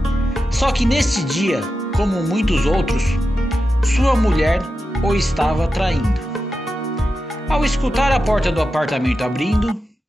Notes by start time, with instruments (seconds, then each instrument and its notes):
Already playing: analog synth bass D#1, analog synth pad G#3 A#3 C#4, synth texture A#3 A#4, kora D#4 F#4
0.05 kora C#4, cabasa
0.36 analog synth bass D#1, kora A#3, kick, cross-stick, cabasa, low woodblock
0.53 kick, cabasa
0.68 cabasa
0.84 kora A#4, udu
0.99 analog synth bass A#1, kora F4, kick, cabasa
1.16 cabasa, low woodblock
1.30 cross-stick, cabasa
1.48 kora D#5, cabasa
1.62 kora F4, cabasa
1.80 cabasa
1.93 analog synth bass D#1, kora D#4, kick, cabasa, low woodblock
2.11 cabasa
2.26 cabasa
2.43 analog synth bass D#1, cabasa
2.57 kora C#4, cabasa
2.74 low woodblock
2.89 analog synth bass D#1, kora A#3, cabasa
3.06 udu, cabasa
3.21 cabasa
3.37 kora A#4
3.51 analog synth bass A#1, kora A#3, kick, cabasa, low woodblock
3.69 cabasa
3.83 cross-stick, cabasa
4.00 kora G#4, kick, cabasa
4.15 kora D#4, cabasa
4.32 analog synth bass D#1, kora A#3, cabasa, low woodblock
4.45 analog synth bass D#1, analog synth pad D#3 D#4 F#4, kora D#4, kick, cabasa
4.64 cabasa
4.79 cabasa
4.95 analog synth bass D#1, cabasa, low woodblock
5.09 kora C#4, cabasa
5.41 analog synth bass D#1, kora A#3, kick, cross-stick, cabasa
5.58 kick, cabasa
5.72 cabasa, low woodblock
5.89 kora A#4, udu
6.04 analog synth bass A#1, kora F#4, kick, cabasa
6.21 cabasa
6.35 cross-stick, cabasa
6.52 kora D#5, cabasa, low woodblock
6.67 kora F#4, cabasa
6.84 cabasa
6.98 analog synth bass D#1, kora D#4, kick, cabasa
7.16 cabasa
7.30 cabasa, low woodblock
7.48 analog synth bass D#1, cabasa
7.62 kora C#4, cabasa
7.94 analog synth bass D#1, kora A#3, cabasa
8.11 udu, cabasa, low woodblock
8.26 cabasa
8.43 kora A#4
8.57 kora F#4, kick, cabasa
8.74 cabasa
8.88 cross-stick, cabasa, low woodblock
9.06 kora D#5, kick, cabasa
9.20 kora F#4, cabasa
9.37 cabasa
9.52 analog synth bass D#1, analog synth pad G#3 A#3 C#4, kora D#4, kick, cabasa
9.68 cabasa, low woodblock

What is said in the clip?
Só que neste dia, como muitos outros, sua mulher ou estava traindo. Ao escutar a porta do apartamento abrindo,